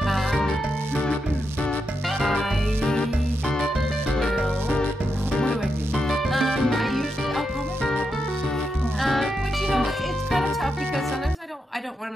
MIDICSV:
0, 0, Header, 1, 5, 480
1, 0, Start_track
1, 0, Key_signature, -2, "minor"
1, 0, Tempo, 311850
1, 987, Time_signature, 4, 2, 24, 8
1, 17468, End_track
2, 0, Start_track
2, 0, Title_t, "Clean electric guitar"
2, 0, Program_c, 0, 27
2, 0, Note_on_c, 0, 74, 98
2, 248, Note_off_c, 0, 74, 0
2, 266, Note_on_c, 0, 72, 84
2, 499, Note_off_c, 0, 72, 0
2, 500, Note_on_c, 0, 70, 73
2, 736, Note_off_c, 0, 70, 0
2, 746, Note_on_c, 0, 69, 84
2, 2142, Note_off_c, 0, 69, 0
2, 3139, Note_on_c, 0, 74, 73
2, 3147, Note_on_c, 0, 79, 78
2, 3372, Note_off_c, 0, 74, 0
2, 3377, Note_off_c, 0, 79, 0
2, 3378, Note_on_c, 0, 72, 64
2, 3390, Note_on_c, 0, 77, 73
2, 3604, Note_off_c, 0, 72, 0
2, 3627, Note_off_c, 0, 77, 0
2, 3627, Note_on_c, 0, 74, 95
2, 5021, Note_off_c, 0, 74, 0
2, 5302, Note_on_c, 0, 84, 87
2, 5535, Note_off_c, 0, 84, 0
2, 5541, Note_on_c, 0, 74, 90
2, 5774, Note_off_c, 0, 74, 0
2, 5783, Note_on_c, 0, 72, 88
2, 6015, Note_off_c, 0, 72, 0
2, 6024, Note_on_c, 0, 74, 77
2, 6244, Note_off_c, 0, 74, 0
2, 6250, Note_on_c, 0, 72, 74
2, 6488, Note_off_c, 0, 72, 0
2, 6488, Note_on_c, 0, 70, 106
2, 7889, Note_off_c, 0, 70, 0
2, 9147, Note_on_c, 0, 84, 87
2, 9375, Note_off_c, 0, 84, 0
2, 9384, Note_on_c, 0, 74, 96
2, 9622, Note_off_c, 0, 74, 0
2, 9622, Note_on_c, 0, 72, 83
2, 9852, Note_off_c, 0, 72, 0
2, 9862, Note_on_c, 0, 74, 96
2, 10092, Note_off_c, 0, 74, 0
2, 10107, Note_on_c, 0, 72, 78
2, 10335, Note_off_c, 0, 72, 0
2, 10343, Note_on_c, 0, 67, 91
2, 10344, Note_on_c, 0, 70, 96
2, 10572, Note_off_c, 0, 70, 0
2, 10787, Note_off_c, 0, 67, 0
2, 10823, Note_on_c, 0, 74, 79
2, 10900, Note_off_c, 0, 74, 0
2, 11053, Note_on_c, 0, 74, 86
2, 11278, Note_off_c, 0, 74, 0
2, 11304, Note_on_c, 0, 72, 77
2, 12022, Note_on_c, 0, 70, 74
2, 12043, Note_off_c, 0, 72, 0
2, 12468, Note_off_c, 0, 70, 0
2, 12504, Note_on_c, 0, 69, 85
2, 12744, Note_off_c, 0, 69, 0
2, 12744, Note_on_c, 0, 66, 71
2, 13704, Note_off_c, 0, 66, 0
2, 14191, Note_on_c, 0, 67, 77
2, 14673, Note_on_c, 0, 74, 88
2, 14682, Note_off_c, 0, 67, 0
2, 15116, Note_off_c, 0, 74, 0
2, 15161, Note_on_c, 0, 72, 89
2, 15868, Note_on_c, 0, 70, 82
2, 15895, Note_off_c, 0, 72, 0
2, 16314, Note_off_c, 0, 70, 0
2, 16350, Note_on_c, 0, 69, 75
2, 16427, Note_off_c, 0, 69, 0
2, 16579, Note_on_c, 0, 66, 68
2, 17468, Note_off_c, 0, 66, 0
2, 17468, End_track
3, 0, Start_track
3, 0, Title_t, "Transistor combo organ"
3, 0, Program_c, 1, 18
3, 500, Note_on_c, 1, 62, 75
3, 505, Note_on_c, 1, 67, 71
3, 509, Note_on_c, 1, 70, 85
3, 839, Note_off_c, 1, 62, 0
3, 841, Note_off_c, 1, 67, 0
3, 844, Note_off_c, 1, 70, 0
3, 1461, Note_on_c, 1, 62, 89
3, 1469, Note_on_c, 1, 66, 76
3, 1474, Note_on_c, 1, 69, 105
3, 1799, Note_off_c, 1, 62, 0
3, 1803, Note_off_c, 1, 66, 0
3, 1805, Note_off_c, 1, 69, 0
3, 2426, Note_on_c, 1, 62, 96
3, 2435, Note_on_c, 1, 66, 82
3, 2439, Note_on_c, 1, 69, 95
3, 2761, Note_off_c, 1, 62, 0
3, 2765, Note_off_c, 1, 66, 0
3, 2768, Note_off_c, 1, 69, 0
3, 3385, Note_on_c, 1, 62, 76
3, 3389, Note_on_c, 1, 67, 64
3, 3391, Note_on_c, 1, 70, 73
3, 3720, Note_off_c, 1, 62, 0
3, 3722, Note_off_c, 1, 67, 0
3, 3723, Note_off_c, 1, 70, 0
3, 4339, Note_on_c, 1, 62, 98
3, 4345, Note_on_c, 1, 67, 87
3, 4351, Note_on_c, 1, 70, 112
3, 4677, Note_off_c, 1, 62, 0
3, 4680, Note_off_c, 1, 67, 0
3, 4683, Note_off_c, 1, 70, 0
3, 5294, Note_on_c, 1, 62, 74
3, 5298, Note_on_c, 1, 66, 63
3, 5306, Note_on_c, 1, 69, 91
3, 5633, Note_off_c, 1, 62, 0
3, 5635, Note_off_c, 1, 66, 0
3, 5640, Note_off_c, 1, 69, 0
3, 6248, Note_on_c, 1, 62, 84
3, 6255, Note_on_c, 1, 66, 75
3, 6259, Note_on_c, 1, 69, 91
3, 6590, Note_off_c, 1, 62, 0
3, 6593, Note_off_c, 1, 66, 0
3, 6595, Note_off_c, 1, 69, 0
3, 7212, Note_on_c, 1, 62, 84
3, 7218, Note_on_c, 1, 67, 77
3, 7225, Note_on_c, 1, 70, 95
3, 7551, Note_off_c, 1, 62, 0
3, 7554, Note_off_c, 1, 67, 0
3, 7558, Note_off_c, 1, 70, 0
3, 8176, Note_on_c, 1, 62, 101
3, 8181, Note_on_c, 1, 67, 91
3, 8187, Note_on_c, 1, 70, 109
3, 8512, Note_off_c, 1, 62, 0
3, 8515, Note_off_c, 1, 67, 0
3, 8518, Note_off_c, 1, 70, 0
3, 9130, Note_on_c, 1, 62, 75
3, 9138, Note_on_c, 1, 66, 66
3, 9145, Note_on_c, 1, 69, 89
3, 9469, Note_off_c, 1, 62, 0
3, 9473, Note_off_c, 1, 66, 0
3, 9477, Note_off_c, 1, 69, 0
3, 10097, Note_on_c, 1, 62, 75
3, 10104, Note_on_c, 1, 66, 74
3, 10109, Note_on_c, 1, 69, 91
3, 10433, Note_off_c, 1, 62, 0
3, 10436, Note_off_c, 1, 66, 0
3, 10439, Note_off_c, 1, 69, 0
3, 11051, Note_on_c, 1, 62, 66
3, 11056, Note_on_c, 1, 67, 52
3, 11061, Note_on_c, 1, 70, 64
3, 11391, Note_off_c, 1, 62, 0
3, 11393, Note_off_c, 1, 67, 0
3, 11395, Note_off_c, 1, 70, 0
3, 12019, Note_on_c, 1, 62, 65
3, 12026, Note_on_c, 1, 67, 58
3, 12031, Note_on_c, 1, 70, 79
3, 12356, Note_off_c, 1, 62, 0
3, 12359, Note_off_c, 1, 67, 0
3, 12362, Note_off_c, 1, 70, 0
3, 12982, Note_on_c, 1, 62, 64
3, 12990, Note_on_c, 1, 66, 58
3, 12992, Note_on_c, 1, 69, 72
3, 13318, Note_off_c, 1, 62, 0
3, 13322, Note_off_c, 1, 66, 0
3, 13323, Note_off_c, 1, 69, 0
3, 13943, Note_on_c, 1, 62, 85
3, 13952, Note_on_c, 1, 66, 84
3, 13959, Note_on_c, 1, 69, 92
3, 14280, Note_off_c, 1, 62, 0
3, 14284, Note_off_c, 1, 66, 0
3, 14287, Note_off_c, 1, 69, 0
3, 14899, Note_on_c, 1, 62, 62
3, 14903, Note_on_c, 1, 67, 55
3, 14911, Note_on_c, 1, 70, 76
3, 15238, Note_off_c, 1, 62, 0
3, 15240, Note_off_c, 1, 67, 0
3, 15244, Note_off_c, 1, 70, 0
3, 15864, Note_on_c, 1, 62, 65
3, 15871, Note_on_c, 1, 67, 68
3, 15875, Note_on_c, 1, 70, 74
3, 16201, Note_off_c, 1, 62, 0
3, 16205, Note_off_c, 1, 67, 0
3, 16207, Note_off_c, 1, 70, 0
3, 16829, Note_on_c, 1, 62, 71
3, 16835, Note_on_c, 1, 66, 54
3, 16836, Note_on_c, 1, 69, 75
3, 17164, Note_off_c, 1, 62, 0
3, 17167, Note_off_c, 1, 66, 0
3, 17168, Note_off_c, 1, 69, 0
3, 17468, End_track
4, 0, Start_track
4, 0, Title_t, "Upright bass"
4, 0, Program_c, 2, 32
4, 21, Note_on_c, 2, 31, 97
4, 407, Note_off_c, 2, 31, 0
4, 498, Note_on_c, 2, 38, 94
4, 885, Note_off_c, 2, 38, 0
4, 980, Note_on_c, 2, 38, 98
4, 1750, Note_off_c, 2, 38, 0
4, 1938, Note_on_c, 2, 38, 82
4, 2325, Note_off_c, 2, 38, 0
4, 2419, Note_on_c, 2, 33, 80
4, 2805, Note_off_c, 2, 33, 0
4, 2899, Note_on_c, 2, 31, 88
4, 3668, Note_off_c, 2, 31, 0
4, 3857, Note_on_c, 2, 31, 92
4, 4243, Note_off_c, 2, 31, 0
4, 4337, Note_on_c, 2, 38, 94
4, 4723, Note_off_c, 2, 38, 0
4, 4816, Note_on_c, 2, 38, 100
4, 5585, Note_off_c, 2, 38, 0
4, 5767, Note_on_c, 2, 38, 98
4, 6156, Note_off_c, 2, 38, 0
4, 6252, Note_on_c, 2, 33, 98
4, 6639, Note_off_c, 2, 33, 0
4, 6732, Note_on_c, 2, 31, 96
4, 7502, Note_off_c, 2, 31, 0
4, 7700, Note_on_c, 2, 31, 98
4, 8083, Note_off_c, 2, 31, 0
4, 8178, Note_on_c, 2, 38, 93
4, 8561, Note_off_c, 2, 38, 0
4, 8659, Note_on_c, 2, 38, 109
4, 9426, Note_off_c, 2, 38, 0
4, 9616, Note_on_c, 2, 38, 99
4, 10000, Note_off_c, 2, 38, 0
4, 10097, Note_on_c, 2, 33, 94
4, 10481, Note_off_c, 2, 33, 0
4, 10575, Note_on_c, 2, 31, 76
4, 11345, Note_off_c, 2, 31, 0
4, 11535, Note_on_c, 2, 31, 82
4, 11921, Note_off_c, 2, 31, 0
4, 12015, Note_on_c, 2, 36, 74
4, 12401, Note_off_c, 2, 36, 0
4, 12492, Note_on_c, 2, 38, 77
4, 13264, Note_off_c, 2, 38, 0
4, 13459, Note_on_c, 2, 38, 95
4, 13845, Note_off_c, 2, 38, 0
4, 13942, Note_on_c, 2, 33, 81
4, 14327, Note_off_c, 2, 33, 0
4, 14420, Note_on_c, 2, 31, 76
4, 15191, Note_off_c, 2, 31, 0
4, 15382, Note_on_c, 2, 31, 90
4, 15768, Note_off_c, 2, 31, 0
4, 15863, Note_on_c, 2, 38, 83
4, 16249, Note_off_c, 2, 38, 0
4, 16346, Note_on_c, 2, 38, 78
4, 17115, Note_off_c, 2, 38, 0
4, 17303, Note_on_c, 2, 38, 84
4, 17468, Note_off_c, 2, 38, 0
4, 17468, End_track
5, 0, Start_track
5, 0, Title_t, "Drums"
5, 19, Note_on_c, 9, 63, 31
5, 19, Note_on_c, 9, 64, 72
5, 19, Note_on_c, 9, 74, 74
5, 31, Note_on_c, 9, 56, 76
5, 173, Note_off_c, 9, 63, 0
5, 173, Note_off_c, 9, 64, 0
5, 173, Note_off_c, 9, 74, 0
5, 185, Note_off_c, 9, 56, 0
5, 501, Note_on_c, 9, 63, 79
5, 503, Note_on_c, 9, 73, 65
5, 509, Note_on_c, 9, 56, 69
5, 655, Note_off_c, 9, 63, 0
5, 656, Note_off_c, 9, 73, 0
5, 663, Note_off_c, 9, 56, 0
5, 743, Note_on_c, 9, 73, 63
5, 896, Note_off_c, 9, 73, 0
5, 980, Note_on_c, 9, 63, 33
5, 981, Note_on_c, 9, 74, 70
5, 988, Note_on_c, 9, 56, 97
5, 1134, Note_off_c, 9, 63, 0
5, 1135, Note_off_c, 9, 74, 0
5, 1142, Note_off_c, 9, 56, 0
5, 1458, Note_on_c, 9, 63, 68
5, 1463, Note_on_c, 9, 73, 75
5, 1466, Note_on_c, 9, 56, 69
5, 1612, Note_off_c, 9, 63, 0
5, 1617, Note_off_c, 9, 73, 0
5, 1620, Note_off_c, 9, 56, 0
5, 1700, Note_on_c, 9, 73, 64
5, 1854, Note_off_c, 9, 73, 0
5, 1939, Note_on_c, 9, 63, 33
5, 1939, Note_on_c, 9, 64, 84
5, 1942, Note_on_c, 9, 74, 68
5, 1947, Note_on_c, 9, 56, 72
5, 2093, Note_off_c, 9, 63, 0
5, 2093, Note_off_c, 9, 64, 0
5, 2096, Note_off_c, 9, 74, 0
5, 2101, Note_off_c, 9, 56, 0
5, 2414, Note_on_c, 9, 63, 68
5, 2414, Note_on_c, 9, 64, 59
5, 2419, Note_on_c, 9, 73, 74
5, 2425, Note_on_c, 9, 56, 66
5, 2568, Note_off_c, 9, 63, 0
5, 2568, Note_off_c, 9, 64, 0
5, 2573, Note_off_c, 9, 73, 0
5, 2579, Note_off_c, 9, 56, 0
5, 2660, Note_on_c, 9, 73, 69
5, 2814, Note_off_c, 9, 73, 0
5, 2900, Note_on_c, 9, 63, 37
5, 2900, Note_on_c, 9, 74, 74
5, 2903, Note_on_c, 9, 56, 104
5, 3054, Note_off_c, 9, 63, 0
5, 3054, Note_off_c, 9, 74, 0
5, 3057, Note_off_c, 9, 56, 0
5, 3377, Note_on_c, 9, 63, 75
5, 3382, Note_on_c, 9, 73, 69
5, 3383, Note_on_c, 9, 56, 65
5, 3531, Note_off_c, 9, 63, 0
5, 3536, Note_off_c, 9, 73, 0
5, 3537, Note_off_c, 9, 56, 0
5, 3615, Note_on_c, 9, 73, 73
5, 3769, Note_off_c, 9, 73, 0
5, 3852, Note_on_c, 9, 74, 74
5, 3859, Note_on_c, 9, 63, 34
5, 3859, Note_on_c, 9, 64, 80
5, 3864, Note_on_c, 9, 56, 75
5, 4006, Note_off_c, 9, 74, 0
5, 4013, Note_off_c, 9, 63, 0
5, 4013, Note_off_c, 9, 64, 0
5, 4018, Note_off_c, 9, 56, 0
5, 4331, Note_on_c, 9, 73, 68
5, 4336, Note_on_c, 9, 63, 85
5, 4341, Note_on_c, 9, 56, 68
5, 4485, Note_off_c, 9, 73, 0
5, 4490, Note_off_c, 9, 63, 0
5, 4495, Note_off_c, 9, 56, 0
5, 4576, Note_on_c, 9, 73, 64
5, 4730, Note_off_c, 9, 73, 0
5, 4815, Note_on_c, 9, 63, 33
5, 4818, Note_on_c, 9, 74, 68
5, 4821, Note_on_c, 9, 56, 104
5, 4969, Note_off_c, 9, 63, 0
5, 4972, Note_off_c, 9, 74, 0
5, 4975, Note_off_c, 9, 56, 0
5, 5293, Note_on_c, 9, 73, 69
5, 5300, Note_on_c, 9, 63, 75
5, 5301, Note_on_c, 9, 56, 73
5, 5447, Note_off_c, 9, 73, 0
5, 5454, Note_off_c, 9, 63, 0
5, 5455, Note_off_c, 9, 56, 0
5, 5531, Note_on_c, 9, 73, 73
5, 5684, Note_off_c, 9, 73, 0
5, 5774, Note_on_c, 9, 74, 64
5, 5775, Note_on_c, 9, 63, 34
5, 5775, Note_on_c, 9, 64, 77
5, 5777, Note_on_c, 9, 56, 77
5, 5928, Note_off_c, 9, 74, 0
5, 5929, Note_off_c, 9, 63, 0
5, 5929, Note_off_c, 9, 64, 0
5, 5931, Note_off_c, 9, 56, 0
5, 6253, Note_on_c, 9, 73, 68
5, 6254, Note_on_c, 9, 63, 78
5, 6265, Note_on_c, 9, 56, 78
5, 6406, Note_off_c, 9, 73, 0
5, 6408, Note_off_c, 9, 63, 0
5, 6418, Note_off_c, 9, 56, 0
5, 6498, Note_on_c, 9, 73, 75
5, 6652, Note_off_c, 9, 73, 0
5, 6734, Note_on_c, 9, 63, 39
5, 6738, Note_on_c, 9, 74, 70
5, 6745, Note_on_c, 9, 56, 97
5, 6888, Note_off_c, 9, 63, 0
5, 6892, Note_off_c, 9, 74, 0
5, 6899, Note_off_c, 9, 56, 0
5, 7213, Note_on_c, 9, 63, 78
5, 7222, Note_on_c, 9, 73, 72
5, 7226, Note_on_c, 9, 56, 62
5, 7366, Note_off_c, 9, 63, 0
5, 7376, Note_off_c, 9, 73, 0
5, 7380, Note_off_c, 9, 56, 0
5, 7458, Note_on_c, 9, 73, 71
5, 7612, Note_off_c, 9, 73, 0
5, 7699, Note_on_c, 9, 74, 69
5, 7700, Note_on_c, 9, 63, 35
5, 7700, Note_on_c, 9, 64, 83
5, 7705, Note_on_c, 9, 56, 86
5, 7853, Note_off_c, 9, 74, 0
5, 7854, Note_off_c, 9, 63, 0
5, 7854, Note_off_c, 9, 64, 0
5, 7859, Note_off_c, 9, 56, 0
5, 8175, Note_on_c, 9, 63, 78
5, 8178, Note_on_c, 9, 73, 67
5, 8184, Note_on_c, 9, 56, 73
5, 8184, Note_on_c, 9, 66, 64
5, 8329, Note_off_c, 9, 63, 0
5, 8332, Note_off_c, 9, 73, 0
5, 8338, Note_off_c, 9, 56, 0
5, 8338, Note_off_c, 9, 66, 0
5, 8424, Note_on_c, 9, 73, 69
5, 8578, Note_off_c, 9, 73, 0
5, 8661, Note_on_c, 9, 74, 66
5, 8662, Note_on_c, 9, 63, 38
5, 8663, Note_on_c, 9, 56, 96
5, 8815, Note_off_c, 9, 74, 0
5, 8816, Note_off_c, 9, 63, 0
5, 8817, Note_off_c, 9, 56, 0
5, 9134, Note_on_c, 9, 63, 78
5, 9139, Note_on_c, 9, 73, 72
5, 9145, Note_on_c, 9, 56, 61
5, 9288, Note_off_c, 9, 63, 0
5, 9293, Note_off_c, 9, 73, 0
5, 9299, Note_off_c, 9, 56, 0
5, 9378, Note_on_c, 9, 73, 74
5, 9532, Note_off_c, 9, 73, 0
5, 9615, Note_on_c, 9, 63, 31
5, 9615, Note_on_c, 9, 64, 80
5, 9618, Note_on_c, 9, 74, 76
5, 9625, Note_on_c, 9, 56, 71
5, 9769, Note_off_c, 9, 63, 0
5, 9769, Note_off_c, 9, 64, 0
5, 9772, Note_off_c, 9, 74, 0
5, 9779, Note_off_c, 9, 56, 0
5, 9865, Note_on_c, 9, 65, 101
5, 10019, Note_off_c, 9, 65, 0
5, 10090, Note_on_c, 9, 63, 77
5, 10097, Note_on_c, 9, 73, 66
5, 10103, Note_on_c, 9, 56, 74
5, 10244, Note_off_c, 9, 63, 0
5, 10250, Note_off_c, 9, 73, 0
5, 10257, Note_off_c, 9, 56, 0
5, 10344, Note_on_c, 9, 73, 76
5, 10345, Note_on_c, 9, 66, 96
5, 10498, Note_off_c, 9, 73, 0
5, 10499, Note_off_c, 9, 66, 0
5, 10576, Note_on_c, 9, 63, 32
5, 10579, Note_on_c, 9, 74, 66
5, 10730, Note_off_c, 9, 63, 0
5, 10733, Note_off_c, 9, 74, 0
5, 11054, Note_on_c, 9, 63, 67
5, 11059, Note_on_c, 9, 73, 58
5, 11208, Note_off_c, 9, 63, 0
5, 11213, Note_off_c, 9, 73, 0
5, 11290, Note_on_c, 9, 73, 62
5, 11444, Note_off_c, 9, 73, 0
5, 11529, Note_on_c, 9, 74, 61
5, 11531, Note_on_c, 9, 63, 28
5, 11683, Note_off_c, 9, 74, 0
5, 11685, Note_off_c, 9, 63, 0
5, 12009, Note_on_c, 9, 63, 77
5, 12009, Note_on_c, 9, 73, 60
5, 12163, Note_off_c, 9, 63, 0
5, 12163, Note_off_c, 9, 73, 0
5, 12255, Note_on_c, 9, 73, 58
5, 12409, Note_off_c, 9, 73, 0
5, 12492, Note_on_c, 9, 63, 31
5, 12492, Note_on_c, 9, 74, 66
5, 12645, Note_off_c, 9, 74, 0
5, 12646, Note_off_c, 9, 63, 0
5, 12970, Note_on_c, 9, 63, 64
5, 12974, Note_on_c, 9, 73, 63
5, 13124, Note_off_c, 9, 63, 0
5, 13128, Note_off_c, 9, 73, 0
5, 13216, Note_on_c, 9, 73, 57
5, 13370, Note_off_c, 9, 73, 0
5, 13450, Note_on_c, 9, 63, 29
5, 13455, Note_on_c, 9, 74, 66
5, 13604, Note_off_c, 9, 63, 0
5, 13609, Note_off_c, 9, 74, 0
5, 13935, Note_on_c, 9, 63, 70
5, 13940, Note_on_c, 9, 73, 55
5, 14089, Note_off_c, 9, 63, 0
5, 14094, Note_off_c, 9, 73, 0
5, 14182, Note_on_c, 9, 73, 64
5, 14336, Note_off_c, 9, 73, 0
5, 14416, Note_on_c, 9, 63, 33
5, 14424, Note_on_c, 9, 74, 61
5, 14570, Note_off_c, 9, 63, 0
5, 14578, Note_off_c, 9, 74, 0
5, 14897, Note_on_c, 9, 73, 64
5, 14899, Note_on_c, 9, 63, 66
5, 15051, Note_off_c, 9, 73, 0
5, 15053, Note_off_c, 9, 63, 0
5, 15135, Note_on_c, 9, 73, 62
5, 15289, Note_off_c, 9, 73, 0
5, 15377, Note_on_c, 9, 74, 57
5, 15379, Note_on_c, 9, 63, 31
5, 15531, Note_off_c, 9, 74, 0
5, 15533, Note_off_c, 9, 63, 0
5, 15857, Note_on_c, 9, 73, 60
5, 15863, Note_on_c, 9, 63, 78
5, 16011, Note_off_c, 9, 73, 0
5, 16016, Note_off_c, 9, 63, 0
5, 16094, Note_on_c, 9, 73, 65
5, 16248, Note_off_c, 9, 73, 0
5, 16339, Note_on_c, 9, 74, 61
5, 16340, Note_on_c, 9, 63, 33
5, 16493, Note_off_c, 9, 63, 0
5, 16493, Note_off_c, 9, 74, 0
5, 16816, Note_on_c, 9, 73, 60
5, 16822, Note_on_c, 9, 63, 62
5, 16970, Note_off_c, 9, 73, 0
5, 16976, Note_off_c, 9, 63, 0
5, 17057, Note_on_c, 9, 73, 69
5, 17211, Note_off_c, 9, 73, 0
5, 17294, Note_on_c, 9, 74, 62
5, 17298, Note_on_c, 9, 63, 31
5, 17448, Note_off_c, 9, 74, 0
5, 17452, Note_off_c, 9, 63, 0
5, 17468, End_track
0, 0, End_of_file